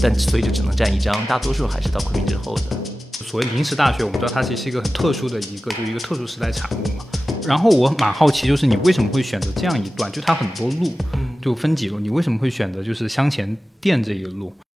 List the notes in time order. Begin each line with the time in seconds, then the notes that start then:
0.00 C2
0.14 shaker
0.28 kick, shaker
0.43 low conga, shaker
0.57 shaker
0.72 shaker
0.85 shaker
1.00 shaker
1.14 finger snap, shaker
1.29 shaker
1.42 G1, shaker
1.57 shaker
1.71 shaker
1.85 kick, shaker
1.99 kick, shaker
2.14 low conga, shaker
2.28 kick, shaker
2.43 shaker
2.56 kick, shaker
2.71 low conga, shaker
2.85 shaker
3.00 shaker
3.14 shaker
3.28 shaker
3.42 finger snap, shaker
3.57 shaker
3.71 shaker
3.85 kick, shaker
3.99 shaker
4.14 low conga, shaker
4.28 shaker
4.42 low conga, shaker
4.56 shaker
4.71 shaker
4.85 kick, shaker
4.99 low conga, shaker
5.14 shaker
5.28 shaker
5.42 shaker
5.57 shaker
5.70 finger snap, shaker
5.85 shaker
5.99 shaker
6.14 shaker
6.28 shaker
6.43 kick, shaker
6.56 kick, shaker
6.71 low conga, shaker
6.85 kick, shaker
7.00 shaker
7.14 kick, shaker
7.28 low conga, shaker
7.42 shaker
7.57 shaker
7.71 shaker
7.86 shaker
7.99 finger snap, shaker
8.14 shaker
8.28 shaker
8.43 kick, shaker
8.56 shaker
8.71 low conga, shaker
8.85 shaker
8.99 low conga, shaker
9.13 shaker
9.28 shaker
9.42 kick, shaker
9.56 low conga, shaker
9.70 shaker
9.85 shaker
9.99 shaker
10.14 shaker
10.27 finger snap, shaker
10.42 shaker
10.56 shaker
10.71 shaker
10.85 shaker
10.99 kick, shaker
11.14 kick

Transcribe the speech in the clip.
但所以就只能占一章，大多数还是到昆明之后的。所谓临时大学，我们知道它其实是一个很特殊的一个，就一个特殊时代产物嘛。然后我蛮好奇，就是你为什么会选择这样一段？就它很多路，就分几路，你为什么会选择就是湘黔店这一路？